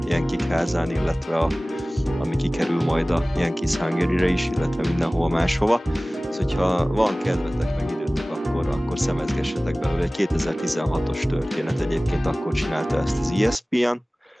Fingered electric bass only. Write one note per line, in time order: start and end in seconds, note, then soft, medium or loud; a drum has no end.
0.12 0.27 C3 loud
0.40 0.55 C2 loud
0.68 0.83 A#1 loud
0.95 1.18 C2 loud
1.42 1.49 D#2 medium
1.79 muted fingered electric bass stroke soft
1.97 2.05 C2 medium
2.07 2.22 C2 loud
2.34 2.50 C3 loud
2.81 2.88 C3 medium
3.09 3.16 A#1 medium
3.18 3.41 C2 medium
3.64 3.72 D2 medium
4.01 4.47 C2 medium
4.57 4.72 C3 medium
4.85 5.00 C2 loud
5.12 5.27 A#1 medium
5.40 5.63 C2 medium
5.86 5.94 D#2 medium
6.24 muted fingered electric bass stroke soft
6.42 6.49 C2 medium
6.52 6.67 C2 loud
6.79 6.94 C3 loud
7.25 7.33 C3 loud
7.53 7.61 A#1 medium
7.62 7.85 C2 loud
8.08 8.16 D2 medium
8.46 8.92 C2 medium
9.01 9.16 C3 medium
9.29 9.44 C2 loud
9.57 9.72 A#1 medium
9.84 10.07 C2 loud
10.30 10.38 D#2 medium
10.68 muted fingered electric bass stroke soft
10.86 10.94 C2 medium
10.96 11.11 C2 loud
11.23 11.38 C3 medium
11.70 11.77 C3 loud
11.98 12.05 A#1 medium
12.06 12.29 C2 loud
12.53 12.60 D2 medium
12.90 13.28 C2 medium
13.37 13.44 C3 medium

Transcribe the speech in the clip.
Jenkik házán, illetve a, ami kikerül majd a Yankees Hungary-re is, illetve mindenhol máshova. Ez, hogyha van kedvetek, meg időtök, akkor, akkor szemezgessetek belőle. Egy 2016-os történet egyébként akkor csinálta ezt az ESPN,